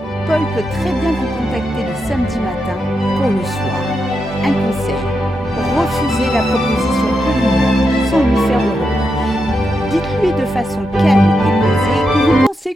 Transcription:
0.02 G1 G2 B3 D4 G4 B4 D5
0.27 B5
0.49 G5
0.71 C2 C4 E4 G4 C5 A5
1.05 B3
1.18 G5
1.39 D2 A3 D4 F#4 C5 F#5
1.87 E5
2.07 F#1 F#2 A3 D4 F#4 C5 D5
2.55 D5
2.76 G1 G2 B3 D4 G4 B4
2.99 B5
3.10 C5
3.23 G5
3.42 G1 G2 C4 D4 F#4 D5 A5
3.76 C5
3.89 F#5
4.09 G1 G2 B3 D4 G4 B4 E5
4.54 D5
4.77 F#1 F#2 B3 D4 G4 B4
5.43 E1 E2 B3 D4 G4 B4 G5
5.91 B5
6.10 D2 B3 D4 G4 B4 E6
6.45 F#4
6.55 D6
6.78 C2 A3 C4 E4 C5 C6
7.24 A5
7.89 E5
8.12 C#2 G3 E4 G4 A#4 C#5
8.35 C#6
8.59 A5
8.80 D2 A3 D4 F#4 A4 B5
9.26 A5
9.50 G1 G2 G3 D4 G4 B4 G5
10.92 G1 D3 G3 D4 G4 B4 D5 G5
11.16 G1 G4 B4 D5
11.38 G1 A3 G4 B4 D5 A5
11.61 F#1 B3 D4 A4 C5 D5 B5
11.84 F#1 A4 C5 D5
12.07 F#1 D4 A4 C5 D5 D6
12.29 G1 G2 C4 D4 G4 B4 D5 C6

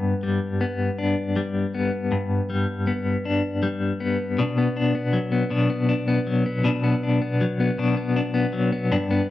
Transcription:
Already playing: G2 B3 D4
0.23 G3
0.61 B3
0.98 D4
1.36 G3
1.74 B3
2.12 G2
2.50 G3
2.87 B3
3.25 D4
3.63 G3
4.00 B3
4.38 B2 D4
4.58 B3
4.77 D4
4.95 B3
5.13 F#3
5.32 B3
5.50 B2 D4
5.70 B3
5.89 D4
6.08 B3
6.27 F#3
6.46 B3
6.64 B2 D4
6.84 B3
7.03 D4
7.22 B3
7.41 F#3
7.60 B3
7.78 B2 D4
7.97 B3
8.16 D4
8.34 B3
8.53 F#3
8.72 B3
8.92 G2 D4
9.11 B3

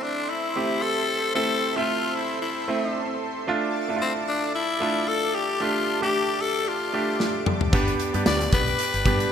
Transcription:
Already playing: A3 C4 E4 A4 C5 E5 C6
0.03 D4
0.29 E4
0.56 A3 C4 G4
0.82 A4
1.35 A3 C4 E4 A4
1.76 A3 C4 F4 E5
2.15 E4
2.42 E4
2.68 A3 C4 E4
3.47 A3 D4 F4 D5 A5 D6
3.89 A3 D4 E4
3.96 F4
4.02 C4
4.29 D4
4.55 E4
4.80 A3 D4 F4
5.08 A4
5.35 G4
5.60 A3 D4 F4 G4
6.01 A3 D4 G4
6.41 A4
6.68 F4
6.93 A3 D4 G4
7.20 snare
7.46 mid tom
7.61 floor tom
7.73 G1 B3 D4 G4 B4 G5, kick, closed hi-hat
7.88 closed hi-hat
8.00 closed hi-hat
8.14 G2 B3 D4 G4 B4 D5, closed hi-hat
8.26 D2 D4 G4 B4 D5, snare, tambourine
8.41 closed hi-hat
8.52 B1 B4, kick, closed hi-hat
8.67 closed hi-hat
8.79 closed hi-hat
8.94 G1, closed hi-hat
9.05 G2 B3 D4 G4, kick, closed hi-hat
9.20 closed hi-hat

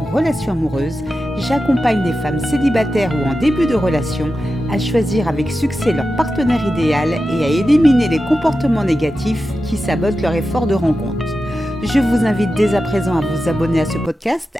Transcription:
Already playing: B2 E3 A3 B3 E4 G#5
0.06 A1 A4
0.40 B1 D#3 F#3 B3 F#4 A#4
0.73 D#4
1.07 B1 A#4 D#5
1.41 B1 B3 F5
1.74 B1 D#4 F#5
2.08 B1 B3
2.41 C#2 D#4 F#5
2.74 A#1 G#4
2.92 A#4
3.08 B1 B2 G#4 F5
3.43 D#4 D#5
3.76 B1 A#4
4.10 B1 B3
4.43 B1 D#4
4.78 B1 B3
5.11 C#2 D#4
5.45 F#1 A#4
5.79 A1 B2 E3 A3 B3 A4 F#5
6.13 E4
6.46 A1 A4 E5
6.80 A1 B3 D#5
7.14 A1 E4 E5
7.48 A1 B3
7.65 D#5
7.82 B1 F#5
8.15 B1 A4 F5
8.49 C#2 C#3 F3 G#3 F4 G#4
8.82 F4
9.15 C#2 F#4
9.33 G#4
9.49 C#2 C#4
9.83 C#2 F4
10.17 C#2 C#4
10.51 D#2 F4
10.84 A#1 G#4
11.18 B1 D#3 F#3 B3 F#4 D#5
11.52 D#4
11.85 B1 G#4
11.90 F#5
12.02 A#4
12.19 B1 B3
12.52 B1 D#4 F5
12.86 B1 B3
13.20 C#2 D#4 D#5
13.53 A#1 A#4
13.88 B1 B2 C#4 C#5

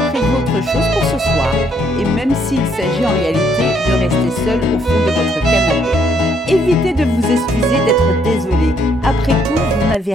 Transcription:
Already playing: E2 D5
0.14 B4
0.21 B1 E3 B3 D4 G#4
0.47 E3 B3 D4 G#4
0.66 E5
0.72 A1 C#3 E3 A3 C#4 G#4
0.78 E5
0.92 D#5
1.00 C#3 E3 A3 C#4 G#4 C#5
1.19 E5
1.24 E1 C#3 E3 A3 C#4 G#4
1.45 C#5
1.52 C#3 E3 A3 C#4 G#4
1.71 B4
1.76 E1 E3 B3 D4
1.80 G4
2.04 E3 B3 D4 G4
2.29 A1 E3 G3 C#4 E4 A4
2.56 E3 G3 C#4 E4 A4
2.72 A4
2.81 D2 D3 F#3 A3 C#4 F#4 B4
2.98 C#5
3.07 D3 F#3 A3 C#4 F#4
3.31 A1 D3 F#3 A3 C#4 F#4
3.35 D5
3.58 D3 F#3 A3 C#4 F#4 E5
3.75 D#5
3.85 B1 B2 F#3 A3 D#4 F#4
4.10 B2 F#3 A3 D#4 F#4 C#5
4.27 B4
4.36 F#1 B2 F#3 A3 D#4 F#4
4.62 B2 F#3 A3 D#4 F#4
4.83 B4
4.87 E2 E3 B3 D#4 G#4
5.07 D#5
5.15 E3 B3 D#4 G#4
5.40 B1 E3 B3 D#4 G#4
5.45 E5
5.68 E3 B3 D#4 G#4 C#5
5.83 B4
5.92 E2 E3 B3 D#4 G#4 E5
6.19 E3 B3 D#4 G#4
6.44 B1 E3 B3 D#4 G#4
6.71 E3 B3 D#4 G#4
6.95 E2 E3 B3 D#4 G#4
7.22 E3 B3 D#4 G#4
7.36 B4
7.47 B1 E3 B3 D#4 G#4 D#5
7.63 C#5
7.73 E3 B3 D#4 G#4
7.89 B4
7.98 E2 E3 B3 D4 G#4
8.25 E3 B3 D4 G#4
8.50 C#2 E3 B3 D4 G#4
8.76 B1 E3 B3 D4 G#4
9.02 A1 C#3 E3 A3 C#4 G#4
9.29 C#3 E3 A3 C#4 G#4 A4
9.45 C#5
9.54 E1 C#3 E3 A3 C#4 G#4 D#5
9.71 C#5
9.80 C#3 E3 A3 C#4 G#4

